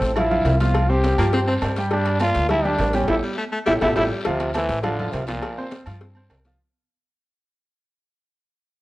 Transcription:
Already playing: A3 C4 A4 C5
0.01 A1, cowbell, high conga, short guiro
0.16 F3 E4 F4 F5, cowbell, high conga, low conga, low agogo, long guiro
0.31 F3 F4 F5, high conga, low conga
0.45 C2, cowbell, high conga, low timbale, low agogo, short guiro
0.59 F3 F4 F5, cowbell, high conga, short guiro
0.74 cowbell, high conga, low agogo, long guiro
0.89 C4 G4 C5, high conga
1.04 cowbell, high conga, low timbale, low agogo, short guiro
1.18 G2 F3 A#3 F4 F5, cowbell, high conga, low agogo, short guiro
1.33 C4 C5, cowbell, high conga, long guiro
1.47 C4 C5, high conga, low agogo
1.61 G2 G3, cowbell, high conga, low timbale, low agogo, short guiro
1.76 G3 G4 G5, cowbell, short guiro
1.91 G3 D4 G4 G5, cowbell, high conga, low agogo, long guiro
2.06 cowbell, high conga, low agogo
2.20 A#3 F4 A#4 D5, cowbell, high conga, low timbale, low agogo, short guiro
2.35 D2, cowbell, high conga, short guiro
2.49 G3 E4 G4 G5, cowbell, high conga, low conga, low agogo, long guiro
2.64 G3 D4 G4 G5, high conga, low conga
2.78 A1, cowbell, high conga, low timbale, low agogo, short guiro
2.93 G3 C#4 G4 G5, cowbell, high conga, short guiro
3.08 A1 E4 G4 A4, cowbell, high conga, high timbale, long guiro
3.23 G3
3.38 A3
3.52 A3
3.66 A1 G3 E4 G4 A4, cowbell, high conga, high timbale, long guiro
3.81 A1 A3 E4 G4 A4, cowbell, high conga, high timbale, long guiro
3.96 A1 G3 E4 G4 A4, cowbell, high conga, high timbale, long guiro
4.25 D2 C3 F3 F4 F5, cowbell, high conga, low agogo, long guiro
4.39 cowbell, high conga, low agogo
4.54 E3 A3 A4 C5, cowbell, high conga, low timbale, low agogo, short guiro
4.69 A1, cowbell, high conga, short guiro
4.82 D3 F3 F4 F5, cowbell, high conga, low conga, low agogo, long guiro
4.99 F3 F4 F5, high conga, low conga
5.11 C2 C3, cowbell, high conga, low timbale, low agogo, short guiro
5.27 A#2 F3 F4 F5, cowbell, high conga, short guiro
5.42 cowbell, high conga, low agogo, long guiro
5.58 C4 C5, high conga
5.71 cowbell, high conga, low timbale, low agogo, short guiro
5.86 G2 F3 F4 F5, cowbell, high conga, low agogo, short guiro
6.00 C4 C5, cowbell, high conga, long guiro
6.15 C4 C5, high conga, low agogo
6.30 C2, cowbell, high conga, low timbale, low agogo, short guiro
6.44 F3 F4 F5, cowbell, high conga, short guiro

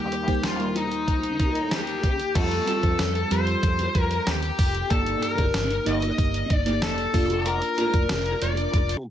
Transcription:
Already playing: D#2 D#3 G3 A#3 D#4 G4 A#4
0.12 closed hi-hat
0.27 G3 A#3 D#4 C5, kick, closed hi-hat
0.43 F4, snare, closed hi-hat
0.59 G3 A#3 D#4 A#4, closed hi-hat
0.76 D#4, closed hi-hat
0.92 closed hi-hat
1.08 kick, closed hi-hat
1.23 closed hi-hat
1.40 kick, closed hi-hat
1.55 closed hi-hat
1.71 G4, snare, closed hi-hat
1.87 closed hi-hat
2.03 kick, closed hi-hat
2.19 closed hi-hat
2.35 F2 G3 C4 F4 A4, kick, closed hi-hat, crash
2.51 closed hi-hat
2.67 G3 C4 F4 A4, closed hi-hat
2.83 F2, kick, closed hi-hat
2.99 F2, snare, closed hi-hat
3.15 closed hi-hat
3.31 F2 G3 C4 F4 G4 C5, closed hi-hat
3.38 A4
3.47 closed hi-hat
3.63 F2, kick, closed hi-hat
3.79 closed hi-hat
3.95 F2, kick, closed hi-hat
4.01 A#4
4.11 closed hi-hat
4.27 D#2 G4, snare, closed hi-hat
4.42 closed hi-hat
4.59 F1, kick, open hi-hat
4.75 closed hi-hat
4.90 G1 G2 A#3 D#4 G4 A4 D5, kick, closed hi-hat
5.06 closed hi-hat
5.23 A#4, closed hi-hat
5.38 G1, kick, closed hi-hat
5.54 G1, snare, closed hi-hat
5.71 closed hi-hat
5.86 G1 A#3 D#4 G4 D#5, closed hi-hat
6.02 closed hi-hat
6.18 G1, kick, closed hi-hat
6.34 closed hi-hat
6.50 G1 D5, kick, closed hi-hat
6.66 A#3 D#4 G4 D5, closed hi-hat
6.82 F1 A4, snare, closed hi-hat
6.98 closed hi-hat
7.13 F1 A#3 D4 F4 D5, kick, open hi-hat
7.30 closed hi-hat
7.46 A#4, closed hi-hat
7.62 closed hi-hat
7.77 A#3 D4 F4 A#4 D5, closed hi-hat
7.94 F1, kick, closed hi-hat
8.09 F1, snare, closed hi-hat
8.26 closed hi-hat
8.41 F1 A#3 D4 F4 D5, closed hi-hat
8.57 closed hi-hat
8.73 F1, kick, closed hi-hat
8.89 closed hi-hat

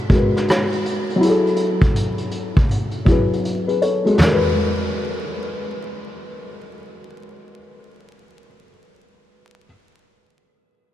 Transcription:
Already playing: G#3 F#4 A#4 B4
0.09 G#3 F#4, kick, closed hi-hat
0.14 A#4 B4
0.36 cross-stick, closed hi-hat
0.48 cross-stick, closed hi-hat
0.72 closed hi-hat
0.85 closed hi-hat
1.10 closed hi-hat
1.16 F#3
1.20 E4, closed hi-hat
1.25 G#4
1.30 A4
1.47 closed hi-hat
1.56 closed hi-hat
1.82 kick, closed hi-hat
1.96 closed hi-hat
2.18 closed hi-hat
2.31 closed hi-hat
2.57 kick, closed hi-hat
2.71 closed hi-hat
2.91 closed hi-hat
3.05 F#3 E4, kick, closed hi-hat
3.10 G#4 B4
3.33 closed hi-hat
3.45 closed hi-hat
3.67 G#4 B4, closed hi-hat
3.82 A4 C#5, closed hi-hat
4.05 G#3 F#4 A4, closed hi-hat
4.15 F#4
4.19 snare, floor tom
4.24 A#4
4.33 B4

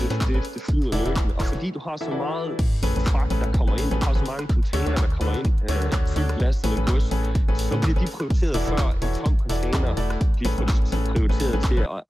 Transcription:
0.10 A2 C#4 G#4 A4 B4, snare, closed hi-hat
0.21 kick, snare, clap, closed hi-hat
0.34 A1 C#4 G#4 A4 B4, closed hi-hat
0.45 closed hi-hat, open hi-hat
0.58 closed hi-hat
0.68 kick, closed hi-hat
0.82 snare, closed hi-hat
0.92 E1 E3 E4 F#4 A4 D5, closed hi-hat, open hi-hat
1.06 E1 E3 E4 F#4 A4 D5, snare, closed hi-hat
1.16 kick, snare, clap, closed hi-hat
1.29 closed hi-hat
1.40 E1 E3 E4 F#4 A4 C#5, kick, clap, closed hi-hat, open hi-hat
1.53 snare, closed hi-hat
2.01 E3 E4 F#4 A4 E5
2.11 E3 E4 F#4 A4 D5
2.59 kick, closed hi-hat, crash, sub drop
2.72 closed hi-hat
2.83 A1 A2 C#4 G#4 A4 B4, closed hi-hat, open hi-hat
2.96 A1 A2 C#4 G#4 A4 B4, closed hi-hat
3.07 kick, snare, clap, closed hi-hat
3.20 closed hi-hat
3.30 A1 A2 C#4 G#4 A4 B4, closed hi-hat, open hi-hat
3.44 closed hi-hat
3.54 kick, closed hi-hat
3.67 A1 A2 C#4 G#4 A4 B4, closed hi-hat
3.78 closed hi-hat, open hi-hat
3.91 A1 A2 C#4 G#4 A4 B4, snare, closed hi-hat
4.02 kick, snare, clap, closed hi-hat
4.15 A1 D3 C#4 G#4 A4 B4, closed hi-hat
4.26 closed hi-hat, open hi-hat
4.39 cross-stick, snare, closed hi-hat
4.49 kick, closed hi-hat
4.63 snare, closed hi-hat
4.73 D2 D3 D4 F#4 A4 C#5, closed hi-hat, open hi-hat
4.86 D2 D3 D4 F#4 A4 C#5, snare, closed hi-hat
4.97 kick, snare, clap, closed hi-hat
5.10 closed hi-hat
5.21 D2 D3 D4 F#4 A4 B4, closed hi-hat, open hi-hat
5.34 snare, closed hi-hat
5.45 kick, closed hi-hat
5.58 closed hi-hat
5.68 D2 D3 D4 F#4 A4 C#5, closed hi-hat, open hi-hat
5.82 snare, closed hi-hat
5.92 D2 D3 D4 F#4 A4 C#5, kick, snare, clap, closed hi-hat
6.06 closed hi-hat
6.16 D2 D4 F#4 A4 C#5, closed hi-hat, open hi-hat
6.29 cross-stick, snare, closed hi-hat
6.40 kick, closed hi-hat
6.53 closed hi-hat
6.64 A1 A2 C#4 G#4 A4 B4, closed hi-hat, open hi-hat
6.77 A1 A2 C#4 G#4 A4 B4, closed hi-hat
6.88 kick, snare, clap, closed hi-hat
7.01 closed hi-hat
7.11 A1 A2 C#4 G#4 A4 B4, closed hi-hat, open hi-hat
7.25 closed hi-hat
7.35 kick, closed hi-hat
7.48 A1 A2 C#4 G#4 A4 B4, closed hi-hat
7.59 closed hi-hat, open hi-hat
7.72 A2 C#4 G#4 A4 B4, snare, closed hi-hat
7.83 kick, snare, clap, closed hi-hat
7.96 A1 C#4 G#4 A4 B4, closed hi-hat
8.07 closed hi-hat, open hi-hat
8.20 cross-stick, snare, closed hi-hat
8.30 kick, closed hi-hat
8.44 snare, closed hi-hat
8.54 E1 E3 E4 F#4 A4 D5, closed hi-hat, open hi-hat
8.67 E1 E3 E4 F#4 A4 D5, snare, closed hi-hat
8.78 kick, snare, clap, closed hi-hat
8.91 closed hi-hat
9.02 E1 E3 E4 F#4 A4 C#5, closed hi-hat, open hi-hat
9.15 snare, closed hi-hat
9.26 kick, closed hi-hat
9.39 closed hi-hat
9.49 E1 E3 E4 F#4 A4 D5, closed hi-hat, open hi-hat
9.63 snare, closed hi-hat
9.73 E2 E3 E4 F#4 A4 D5, kick, snare, clap, closed hi-hat
9.87 closed hi-hat
9.97 E1 A3 E4 F#4 A4 D5, closed hi-hat, open hi-hat
10.10 cross-stick, snare, closed hi-hat
10.21 kick, closed hi-hat
10.34 closed hi-hat
10.45 A1 A2 C#4 G#4 A4 B4, closed hi-hat, open hi-hat
10.58 A1 A2 C#4 G#4 A4 B4, closed hi-hat
10.68 kick, snare, clap, closed hi-hat
10.82 closed hi-hat
10.92 A1 A2 C#4 G#4 A4 B4, closed hi-hat, open hi-hat
11.06 closed hi-hat
11.16 kick, closed hi-hat
11.29 A1 A2 C#4 G#4 A4 B4, closed hi-hat
11.40 closed hi-hat, open hi-hat
11.53 A1 A2 C#4 G#4 A4 B4, snare, closed hi-hat
11.64 kick, snare, clap, closed hi-hat
11.77 A1 D3 C#4 G#4 A4 B4, closed hi-hat

